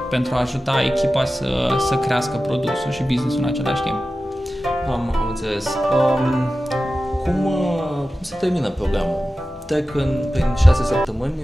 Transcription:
0.00 0.12 E3 medium
0.00 0.70 C5 medium
0.25 0.60 F3 medium
0.73 1.08 G3 medium
0.73 1.66 A#4 medium
1.22 1.56 F3 medium
1.70 2.05 E3 medium
1.70 2.64 G4 medium
2.19 2.54 D3 medium
2.67 3.03 F3 medium
2.67 3.61 A4 medium
3.17 3.52 D3 medium
3.65 4.37 E3 medium
3.65 4.60 G4 medium
4.64 5.38 F3 medium
4.64 5.13 F4 medium
5.14 5.64 E4 medium
5.66 6.04 G3 medium
5.66 5.74 D4 medium
5.75 5.83 E4 medium
5.83 5.91 D4 medium
5.92 5.99 E4 medium
6.00 6.08 D4 medium
6.08 6.16 E4 medium
6.17 6.57 B2 medium
6.17 6.25 D4 medium
6.25 6.32 E4 medium
6.33 6.70 D4 medium
6.70 7.10 C3 medium
6.70 9.84 C4 medium
7.25 7.64 D3 medium
7.78 8.17 E3 soft
8.32 8.70 F3 medium
8.84 9.22 G3 soft
9.37 9.75 E3 soft
9.88 10.27 D3 medium
10.41 10.80 C3 soft
10.41 10.68 C4 medium
10.68 10.93 D4 medium
10.89 11.05 C3 soft
10.89 11.05 G3 soft
10.89 11.05 C4 soft
10.94 11.05 E4 medium

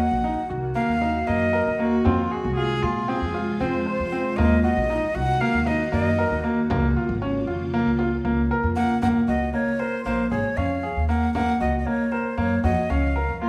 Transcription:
0.00 2.03 D#3 medium
0.00 2.03 A#3 medium
0.00 0.13 F#4 medium
0.00 2.03 F#4 medium
0.00 0.50 F#5 medium
0.11 0.34 A#1 medium
0.24 0.39 D#4 medium
0.50 0.73 C2 medium
0.50 0.65 F#4 medium
0.75 0.91 A#3 medium
0.75 1.29 F5 medium
0.89 1.23 D#2 medium
1.01 1.17 D#4 medium
1.01 frame drum soft
1.27 1.62 F#2 medium
1.27 1.43 A#3 medium
1.27 1.86 D#5 medium
1.53 1.68 A#4 medium
1.67 2.01 D#2 medium
1.79 1.95 A#3 medium
1.79 2.07 F#4 medium
2.05 2.28 F2 medium
2.05 4.36 C3 medium
2.05 4.36 G#3 medium
2.05 2.20 C4 medium
2.05 4.36 F4 medium
2.05 2.33 F4 medium
2.05 frame drum medium
2.31 2.56 F#4 medium
2.31 2.46 G#4 medium
2.44 2.78 C2 medium
2.56 2.72 F4 medium
2.56 2.84 G#4 loud
2.83 3.17 A#2 medium
2.83 3.10 F4 medium
2.83 2.98 G#4 medium
3.08 3.23 C4 medium
3.08 3.47 G#4 medium
3.22 3.56 F2 medium
3.34 3.50 F4 medium
3.34 frame drum soft
3.60 3.83 F2 loud
3.60 3.76 C4 medium
3.60 4.38 C5 medium
3.86 4.01 C5 medium
4.00 4.22 F2 medium
4.12 4.27 C4 medium
4.36 4.72 D#2 medium
4.36 6.68 D#3 medium
4.36 4.53 A#3 medium
4.36 8.99 A#3 medium
4.36 6.68 F#4 medium
4.36 4.63 D#5 medium
4.36 frame drum medium
4.63 4.79 F#4 medium
4.63 5.16 D#5 medium
4.77 4.99 A#1 medium
4.90 5.05 D#4 medium
5.15 5.38 C2 medium
5.15 5.30 F#4 medium
5.15 5.42 F#5 loud
5.41 5.56 A#3 medium
5.41 5.69 F5 loud
5.54 5.88 D#2 medium
5.66 5.81 D#4 medium
5.66 5.91 D#5 medium
5.66 frame drum soft
5.92 6.27 F#2 medium
5.92 6.07 A#3 medium
5.92 6.46 D#5 medium
6.18 6.34 A#4 medium
6.31 6.65 D#2 medium
6.44 6.59 A#3 medium
6.70 6.93 C#2 loud
6.70 9.00 C#3 medium
6.70 6.85 A#3 medium
6.70 9.00 F4 medium
6.70 frame drum medium
6.97 7.11 F4 medium
7.09 7.43 G#1 medium
7.22 7.37 C#4 medium
7.47 7.81 F2 medium
7.47 7.62 F4 medium
7.73 7.89 A#3 medium
7.73 frame drum soft
7.86 8.20 C#2 medium
7.99 8.14 F4 medium
7.99 frame drum medium
8.24 8.47 C#2 medium
8.24 8.40 A#3 medium
8.24 frame drum soft
8.51 8.66 A#4 medium
8.51 frame drum soft
8.63 8.86 F2 medium
8.76 8.92 A#3 medium
8.76 9.00 F#5 medium
9.02 9.14 D#2 medium
9.02 9.17 A#3 medium
9.02 9.08 F#5 medium
9.02 frame drum medium
9.28 9.50 C#2 medium
9.28 9.43 F#4 medium
9.28 9.52 D#5 medium
9.54 9.69 A#3 medium
9.54 9.81 C#5 medium
9.54 frame drum soft
9.79 9.95 A#4 medium
9.79 10.04 C5 medium
10.05 10.28 A#1 medium
10.05 10.21 A#3 medium
10.05 10.29 C5 medium
10.31 10.43 G#1 medium
10.31 10.46 G#4 medium
10.31 10.59 C#5 medium
10.31 frame drum soft
10.57 10.91 F2 medium
10.57 10.72 C#4 medium
10.57 11.08 F5 medium
10.83 10.98 G#4 medium
10.96 11.30 D#2 medium
11.08 11.24 A#3 medium
11.08 11.32 F#5 medium
11.34 11.46 D#2 medium
11.34 11.50 A#3 medium
11.34 11.58 F#5 medium
11.34 frame drum medium
11.60 11.83 C#2 medium
11.60 11.76 F#4 medium
11.60 11.78 D#5 medium
11.79 11.87 D#5 medium
11.86 12.02 A#3 medium
11.86 12.13 C#5 medium
11.86 frame drum soft
12.12 12.27 A#4 medium
12.12 12.39 C5 medium
12.38 12.60 F#2 medium
12.38 12.53 A#3 medium
12.38 12.63 C#5 medium
12.64 12.75 F2 loud
12.64 12.79 F#4 medium
12.64 12.92 D#5 medium
12.64 frame drum soft
12.90 13.24 C#2 medium
12.90 13.05 C#4 medium
12.90 13.48 F5 medium
13.16 13.31 A#4 medium
13.29 13.49 F2 medium
13.41 13.49 A#3 medium
13.41 13.49 F4 medium

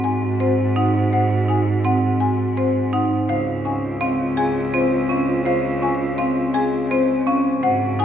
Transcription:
0.00 3.18 G#2 medium
0.00 0.28 G#5 medium
0.05 0.17 F#4 medium
0.23 0.35 F#4 medium
0.40 0.64 C4 medium
0.40 0.54 F#4 medium
0.40 0.64 C5 medium
0.60 0.72 F#4 medium
0.76 1.00 D#4 medium
0.76 0.90 F#4 medium
0.76 1.00 F#5 medium
0.94 1.07 F#4 medium
1.13 1.26 F#4 medium
1.13 1.36 C5 medium
1.13 1.36 F#5 medium
1.30 1.43 F#4 medium
1.48 1.72 D#4 medium
1.48 1.61 F#4 medium
1.48 1.72 G#5 medium
1.66 1.79 F#4 medium
1.84 2.08 C4 medium
1.84 1.98 F#4 medium
1.84 2.08 F#5 medium
2.02 2.15 F#4 medium
2.20 2.33 F#4 soft
2.20 2.44 G#5 medium
2.38 2.51 F#4 medium
2.56 2.81 C4 medium
2.56 2.69 F#4 medium
2.56 2.81 C5 medium
2.75 2.88 F#4 soft
2.93 3.17 D#4 medium
2.93 3.05 F#4 soft
2.93 3.17 F#5 medium
3.29 7.52 C#2 medium
3.29 3.42 F4 soft
3.29 3.53 C5 medium
3.29 3.53 F5 medium
3.47 3.60 F4 soft
3.65 3.89 C#4 medium
3.65 3.78 F4 soft
3.65 3.89 G#5 medium
3.83 3.96 F4 medium
4.01 4.25 C4 medium
4.01 4.15 F4 medium
4.01 4.25 F5 medium
4.20 4.33 F4 medium
4.37 4.50 F4 medium
4.37 4.61 G#4 medium
4.37 4.61 G#5 medium
4.56 4.68 F4 medium
4.74 4.97 C4 medium
4.74 4.87 F4 medium
4.74 4.97 C5 medium
4.92 5.05 F4 medium
5.09 5.33 C#4 medium
5.09 5.23 F4 medium
5.09 5.34 F5 medium
5.29 5.41 F4 medium
5.45 5.59 F4 medium
5.45 5.69 C5 medium
5.45 5.70 F5 medium
5.64 5.77 F4 medium
5.82 6.06 C#4 medium
5.82 5.95 F4 medium
5.82 6.06 G#5 medium
6.00 6.13 F4 medium
6.18 6.42 C4 medium
6.18 6.31 F4 medium
6.18 6.42 F5 medium
6.36 6.49 F4 medium
6.54 6.68 F4 medium
6.54 6.78 G#4 medium
6.54 6.78 G#5 medium
6.74 6.86 F4 medium
6.91 7.14 C4 medium
6.91 7.04 F4 medium
6.91 7.14 C5 medium
7.09 7.22 F4 soft
7.27 7.50 C#4 medium
7.27 7.40 F4 soft
7.27 7.51 F5 medium
7.63 8.05 G#2 medium
7.63 7.76 F#4 soft
7.63 7.87 C5 medium
7.63 7.87 F#5 medium
7.82 7.94 F#4 soft
7.99 8.05 D#4 medium
7.99 8.05 F#4 medium
7.99 8.05 G#5 medium

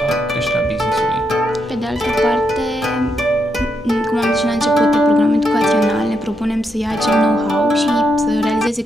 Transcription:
0.00 1.79 G4 medium
0.00 0.79 A4 medium
0.00 0.29 D5 medium
0.08 1.28 B2 soft
0.08 0.91 B4 medium
0.29 0.46 D5 medium
0.46 2.08 D5 medium
0.80 0.97 A4 medium
0.92 1.30 B4 soft
0.97 1.31 A4 medium
1.30 2.81 B2 soft
1.30 1.51 A4 medium
1.51 2.13 B4 medium
1.96 3.30 B5 soft
2.01 2.17 A4 medium
2.01 3.59 G5 soft
2.01 3.46 A5 soft
2.05 3.18 D5 soft
2.05 3.77 E5 soft
2.13 2.49 B4 soft
2.17 3.89 A4 medium
2.49 2.84 B4 medium
2.82 4.92 B2 soft
2.82 3.54 B4 medium
3.18 5.03 D5 medium
3.54 5.59 B4 medium
3.89 5.45 A4 medium
4.22 5.60 G3 medium
4.22 5.63 G4 medium
4.61 4.93 D4 medium
4.76 7.08 E4 medium
4.93 7.03 D4 medium
5.45 7.65 A4 medium
5.61 6.92 G3 soft
5.61 7.12 G4 medium
5.82 7.86 B4 medium
6.90 7.09 E3 soft
6.90 7.07 G3 soft
6.97 8.67 A3 soft
6.97 8.67 B3 soft
7.03 7.49 D4 soft
7.07 8.67 G3 soft
7.07 7.70 E4 soft
7.12 8.61 G4 medium
7.49 7.87 D4 medium
7.70 8.67 E4 soft
7.88 8.67 D4 medium
8.43 8.67 A4 medium
8.61 8.67 G4 medium

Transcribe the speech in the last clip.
creșterea business-ului. Pe de altă parte, m- cum am zis și la început, e program educațional, ne propunem să ia acel know-how și să realizeze